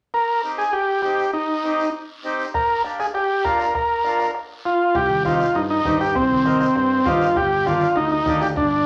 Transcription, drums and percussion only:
0.14 long guiro medium
0.44 short guiro medium
0.59 short guiro medium
0.74 long guiro medium
1.04 short guiro medium
1.19 short guiro medium
1.34 long guiro medium
1.64 short guiro medium
1.79 short guiro medium
1.95 long guiro medium
2.24 short guiro medium
2.39 short guiro medium
2.54 bombo low medium
2.54 bombo rim medium
2.54 long guiro medium
2.84 bombo rim medium
2.84 short guiro medium
2.99 bombo rim medium
2.99 short guiro medium
3.14 bombo rim medium
3.14 long guiro medium
3.45 bombo low medium
3.45 bombo rim medium
3.45 short guiro medium
3.59 bombo rim medium
3.59 short guiro medium
3.75 bombo low medium
3.75 bombo rim medium
3.75 long guiro medium
4.05 bombo rim medium
4.05 short guiro medium
4.20 bombo rim medium
4.20 short guiro medium
4.35 bombo rim medium
4.35 long guiro medium
4.95 bombo low medium
4.95 bombo rim medium
4.95 long guiro medium
5.10 high conga medium
5.25 bombo rim medium
5.25 high conga medium
5.25 short guiro medium
5.40 bombo rim medium
5.40 short guiro medium
5.55 bombo rim medium
5.55 long guiro medium
5.85 bombo low medium
5.85 bombo rim medium
5.85 high conga medium
5.85 short guiro medium
6.00 bombo rim medium
6.00 short guiro medium
6.15 bombo low medium
6.15 bombo rim medium
6.15 long guiro medium
6.31 high conga medium
6.46 bombo rim medium
6.46 high conga medium
6.46 short guiro medium
6.61 bombo rim medium
6.61 short guiro medium
6.75 bombo rim medium
6.75 long guiro medium
7.05 bombo low medium
7.05 bombo rim medium
7.05 high conga medium
7.05 short guiro medium
7.21 bombo rim medium
7.21 short guiro medium
7.36 bombo low medium
7.36 bombo rim medium
7.36 long guiro medium
7.66 bombo rim medium
7.66 high conga medium
7.66 short guiro medium
7.81 bombo rim medium
7.81 short guiro medium
7.96 bombo rim medium
7.96 long guiro medium
8.26 bombo low medium
8.26 bombo rim medium
8.26 high conga medium
8.26 short guiro medium
8.41 bombo rim medium
8.41 short guiro medium
8.56 bombo low medium
8.56 bombo rim medium
8.56 long guiro medium

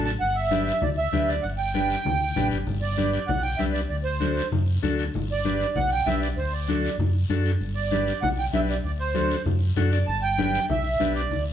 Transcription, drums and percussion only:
0.05 short guiro medium
0.21 high conga soft
0.21 long guiro medium
0.51 high conga medium
0.51 short guiro medium
0.67 short guiro medium
0.82 high conga soft
0.82 low conga medium
0.82 long guiro medium
1.13 high conga medium
1.13 low conga medium
1.13 short guiro medium
1.29 short guiro medium
1.44 high conga soft
1.44 long guiro medium
1.75 high conga medium
1.75 short guiro medium
1.90 short guiro medium
2.05 high conga soft
2.05 low conga medium
2.05 long guiro medium
2.36 high conga medium
2.36 low conga medium
2.36 short guiro medium
2.51 short guiro medium
2.67 high conga soft
2.67 low conga medium
2.67 long guiro medium
2.98 high conga medium
2.98 short guiro medium
3.13 short guiro medium
3.28 high conga soft
3.28 low conga medium
3.28 long guiro medium
3.60 high conga medium
3.60 short guiro medium
3.75 short guiro medium
3.90 high conga soft
3.90 long guiro medium
4.22 high conga medium
4.22 short guiro medium
4.37 short guiro medium
4.52 high conga soft
4.52 low conga medium
4.52 long guiro medium
4.84 high conga medium
4.84 short guiro medium
4.99 short guiro medium
5.14 high conga soft
5.14 low conga medium
5.14 long guiro medium
5.45 high conga medium
5.45 short guiro medium
5.60 short guiro medium
5.76 high conga soft
5.76 low conga medium
5.76 long guiro medium
6.07 high conga medium
6.07 short guiro medium
6.22 short guiro medium
6.37 high conga soft
6.37 long guiro medium
6.69 high conga medium
6.69 short guiro medium
6.85 short guiro medium
6.99 high conga soft
6.99 low conga medium
6.99 long guiro medium
7.30 high conga medium
7.30 short guiro medium
7.46 short guiro medium
7.61 high conga soft
7.61 long guiro medium
7.92 high conga medium
7.92 short guiro medium
8.07 short guiro medium
8.22 high conga soft
8.22 low conga medium
8.22 long guiro medium
8.53 high conga medium
8.53 short guiro medium
8.69 short guiro medium
8.84 high conga soft
8.84 long guiro medium
9.15 high conga medium
9.15 short guiro medium
9.30 short guiro medium
9.46 high conga soft
9.46 low conga medium
9.46 long guiro medium
9.76 high conga medium
9.76 low conga medium
9.76 short guiro medium
9.92 short guiro medium
10.07 high conga soft
10.07 long guiro medium
10.39 high conga medium
10.39 short guiro medium
10.54 short guiro medium
10.70 high conga soft
10.70 low conga medium
10.70 long guiro medium
11.00 high conga medium
11.00 short guiro medium
11.16 short guiro medium
11.31 high conga soft
11.31 low conga medium
11.31 long guiro medium

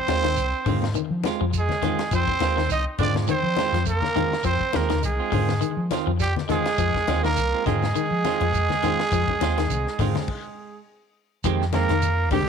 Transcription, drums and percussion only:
0.08 snare medium
0.08 closed hi-hat medium
0.08 high conga loud
0.08 shekere soft
0.24 snare medium
0.24 closed hi-hat medium
0.37 closed hi-hat medium
0.37 shekere medium
0.66 kick medium
0.66 open hi-hat medium
0.66 low conga medium
0.66 shekere soft
0.82 snare medium
0.82 high conga medium
0.94 closed hi-hat medium
0.94 high conga medium
0.94 shekere medium
1.24 snare medium
1.24 closed hi-hat medium
1.24 high conga loud
1.24 shekere soft
1.53 kick medium
1.53 closed hi-hat medium
1.53 shekere medium
1.69 snare soft
1.69 high conga medium
1.82 snare soft
1.82 closed hi-hat medium
1.82 high conga medium
1.82 low conga medium
1.82 shekere soft
1.98 snare medium
1.98 closed hi-hat medium
2.11 kick medium
2.11 closed hi-hat medium
2.11 shekere medium
2.28 kick medium
2.28 low conga medium
2.40 snare medium
2.40 closed hi-hat medium
2.40 high conga loud
2.40 shekere soft
2.58 snare medium
2.70 closed hi-hat medium
2.70 shekere medium
2.98 kick medium
2.98 closed hi-hat soft
2.98 low conga medium
2.98 shekere soft
3.15 snare medium
3.15 high conga medium
3.27 closed hi-hat medium
3.27 high conga medium
3.27 shekere medium
3.56 snare medium
3.56 closed hi-hat medium
3.56 high conga medium
3.56 shekere soft
3.74 snare soft
3.74 closed hi-hat soft
3.85 kick medium
3.85 closed hi-hat medium
3.85 shekere medium
4.02 snare soft
4.02 high conga medium
4.15 closed hi-hat soft
4.15 high conga medium
4.15 low conga medium
4.15 shekere soft
4.33 snare medium
4.43 kick loud
4.43 closed hi-hat medium
4.43 shekere medium
4.61 kick medium
4.73 snare medium
4.73 closed hi-hat medium
4.73 high conga loud
4.73 shekere soft
4.89 snare medium
4.89 closed hi-hat medium
4.89 high conga medium
5.03 closed hi-hat medium
5.03 shekere medium
5.32 kick medium
5.32 open hi-hat medium
5.32 low conga medium
5.32 shekere soft
5.49 snare medium
5.49 high conga medium
5.62 closed hi-hat medium
5.62 shekere medium
5.91 snare medium
5.91 closed hi-hat medium
5.91 high conga medium
5.91 shekere soft
6.20 kick medium
6.20 closed hi-hat medium
6.20 shekere medium
6.36 snare soft
6.36 high conga medium
6.48 snare soft
6.48 closed hi-hat medium
6.48 high conga medium
6.48 low conga medium
6.48 shekere soft
6.65 snare medium
6.65 closed hi-hat medium
6.78 kick loud
6.78 closed hi-hat medium
6.78 shekere medium
6.94 kick medium
6.94 snare soft
6.94 low conga medium
7.07 snare medium
7.07 closed hi-hat medium
7.07 high conga loud
7.07 shekere soft
7.25 snare medium
7.37 closed hi-hat medium
7.37 shekere medium
7.66 kick medium
7.66 snare soft
7.66 closed hi-hat medium
7.66 low conga medium
7.66 shekere soft
7.83 snare medium
7.83 high conga medium
7.95 closed hi-hat medium
7.95 shekere medium
8.24 snare medium
8.24 closed hi-hat soft
8.24 high conga medium
8.24 shekere soft
8.40 closed hi-hat medium
8.54 kick medium
8.54 closed hi-hat medium
8.54 shekere medium
8.69 snare soft
8.69 high conga medium
8.82 snare soft
8.82 closed hi-hat soft
8.82 low conga medium
8.82 shekere soft
9.00 snare medium
9.11 kick medium
9.11 closed hi-hat medium
9.11 shekere medium
9.28 kick medium
9.28 low conga medium
9.41 snare medium
9.41 closed hi-hat medium
9.41 high conga medium
9.41 shekere soft
9.57 snare medium
9.57 closed hi-hat soft
9.70 closed hi-hat medium
9.70 shekere medium
9.87 snare soft
9.99 kick medium
9.99 snare soft
9.99 open hi-hat medium
9.99 low conga medium
9.99 shekere soft
10.15 snare medium
10.15 high conga medium
10.28 kick medium
10.28 crash medium
11.44 kick loud
11.44 closed hi-hat medium
11.44 shekere medium
11.62 snare soft
11.73 snare medium
11.73 closed hi-hat medium
11.73 high conga medium
11.73 shekere soft
11.89 snare soft
11.89 closed hi-hat soft
12.02 closed hi-hat medium
12.02 shekere medium
12.30 kick medium
12.30 open hi-hat medium
12.30 low conga medium
12.30 shekere soft

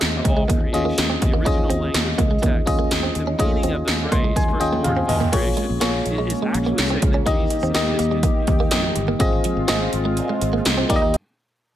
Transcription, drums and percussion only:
0.01 snare loud
0.01 closed hi-hat medium
0.25 kick medium
0.25 closed hi-hat medium
0.49 kick medium
0.49 closed hi-hat medium
0.74 closed hi-hat medium
0.98 snare loud
0.98 closed hi-hat loud
1.22 kick medium
1.22 closed hi-hat medium
1.46 kick loud
1.46 closed hi-hat medium
1.70 closed hi-hat medium
1.94 snare loud
1.94 closed hi-hat medium
2.18 kick medium
2.18 closed hi-hat medium
2.43 kick medium
2.43 closed hi-hat medium
2.67 kick medium
2.67 closed hi-hat medium
2.91 snare loud
2.91 closed hi-hat loud
3.15 closed hi-hat medium
3.39 kick loud
3.39 closed hi-hat medium
3.63 closed hi-hat medium
3.88 snare loud
3.88 closed hi-hat medium
4.12 kick medium
4.12 closed hi-hat medium
4.36 kick medium
4.36 closed hi-hat medium
4.36 high tom medium
4.49 high tom medium
4.61 closed hi-hat medium
4.73 mid tom medium
4.84 closed hi-hat loud
4.84 mid tom medium
5.09 floor tom medium
5.09 open hi-hat medium
5.21 floor tom medium
5.33 kick loud
5.33 closed hi-hat medium
5.33 crash medium
5.57 closed hi-hat medium
5.81 snare loud
5.81 closed hi-hat medium
6.06 closed hi-hat medium
6.30 closed hi-hat medium
6.54 closed hi-hat medium
6.78 snare loud
6.78 closed hi-hat loud
7.02 kick medium
7.02 closed hi-hat medium
7.26 kick loud
7.26 closed hi-hat medium
7.50 closed hi-hat medium
7.75 snare loud
7.75 closed hi-hat medium
7.99 closed hi-hat medium
8.23 kick medium
8.23 closed hi-hat medium
8.47 kick medium
8.47 closed hi-hat medium
8.71 snare loud
8.71 closed hi-hat loud
8.96 closed hi-hat medium
9.20 kick loud
9.20 closed hi-hat medium
9.44 closed hi-hat medium
9.68 snare loud
9.68 closed hi-hat medium
9.93 closed hi-hat medium
10.17 closed hi-hat medium
10.41 closed hi-hat medium
10.65 snare loud
10.65 closed hi-hat loud
10.90 kick medium
10.90 closed hi-hat medium

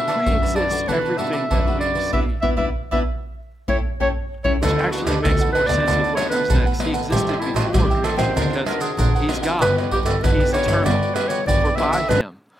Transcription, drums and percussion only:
0.08 pandeiro medium
0.26 pandeiro medium
0.26 surdo medium
0.43 pandeiro soft
0.56 pandeiro medium
0.71 pandeiro medium
0.89 pandeiro medium
0.89 surdo medium
1.06 pandeiro soft
1.19 pandeiro medium
1.33 pandeiro soft
1.51 pandeiro medium
1.51 surdo medium
1.68 pandeiro soft
1.81 pandeiro medium
1.95 pandeiro soft
2.13 surdo medium
2.43 surdo medium
2.57 surdo medium
2.92 surdo medium
3.68 surdo medium
4.00 surdo medium
4.45 surdo medium
4.63 pandeiro medium
4.63 tamborim medium
4.63 maracas medium
4.63 surdo medium
4.79 pandeiro soft
4.79 tamborim medium
4.79 maracas soft
4.93 pandeiro medium
4.93 maracas medium
5.07 pandeiro medium
5.07 tamborim medium
5.07 maracas medium
5.25 pandeiro medium
5.25 tamborim medium
5.25 maracas medium
5.25 surdo medium
5.41 pandeiro soft
5.41 maracas soft
5.55 pandeiro medium
5.55 tamborim medium
5.69 pandeiro medium
5.69 tamborim medium
5.69 maracas medium
5.88 pandeiro medium
5.88 tamborim medium
5.88 maracas medium
5.88 surdo medium
6.04 pandeiro soft
6.04 maracas soft
6.17 pandeiro medium
6.17 tamborim medium
6.17 maracas medium
6.32 pandeiro medium
6.32 maracas medium
6.50 pandeiro medium
6.50 maracas medium
6.50 surdo loud
6.67 pandeiro soft
6.67 maracas soft
6.80 pandeiro medium
6.80 tamborim medium
6.94 pandeiro medium
6.94 maracas medium
7.12 pandeiro medium
7.12 tamborim medium
7.12 maracas medium
7.12 surdo medium
7.29 pandeiro soft
7.29 tamborim medium
7.29 maracas soft
7.42 pandeiro medium
7.56 pandeiro medium
7.56 tamborim medium
7.56 maracas medium
7.74 pandeiro medium
7.74 tamborim medium
7.74 maracas medium
7.74 surdo loud
7.91 pandeiro soft
7.91 maracas soft
8.04 pandeiro medium
8.04 tamborim medium
8.04 maracas medium
8.19 pandeiro medium
8.19 tamborim medium
8.19 maracas medium
8.37 pandeiro medium
8.37 tamborim medium
8.37 maracas medium
8.37 surdo medium
8.53 pandeiro soft
8.53 maracas soft
8.66 pandeiro medium
8.66 tamborim medium
8.81 pandeiro medium
8.81 maracas medium
8.99 pandeiro medium
8.99 maracas medium
8.99 surdo medium
9.16 pandeiro soft
9.16 maracas soft
9.29 pandeiro medium
9.29 tamborim medium
9.29 maracas medium
9.43 pandeiro medium
9.43 maracas medium
9.62 pandeiro medium
9.62 tamborim medium
9.62 maracas medium
9.62 surdo medium
9.78 pandeiro soft
9.78 tamborim medium
9.78 maracas soft
9.91 pandeiro medium
9.91 surdo medium
10.06 pandeiro medium
10.06 tamborim medium
10.06 maracas medium
10.24 pandeiro medium
10.24 tamborim medium
10.24 maracas medium
10.24 surdo loud
10.40 pandeiro soft
10.40 maracas soft
10.54 pandeiro medium
10.54 tamborim medium
10.54 maracas medium
10.68 pandeiro medium
10.68 tamborim medium
10.68 maracas medium
10.86 pandeiro medium
10.86 tamborim medium
10.86 maracas medium
10.86 surdo medium
11.03 pandeiro soft
11.03 maracas soft
11.16 pandeiro medium
11.16 tamborim medium
11.16 maracas medium
11.30 pandeiro medium
11.30 maracas medium
11.48 pandeiro medium
11.48 maracas medium
11.48 surdo medium
11.65 pandeiro soft
11.65 maracas soft
11.78 pandeiro medium
11.78 tamborim medium
11.93 pandeiro medium
11.93 maracas medium
12.11 pandeiro medium
12.11 tamborim medium
12.11 maracas medium
12.11 surdo medium

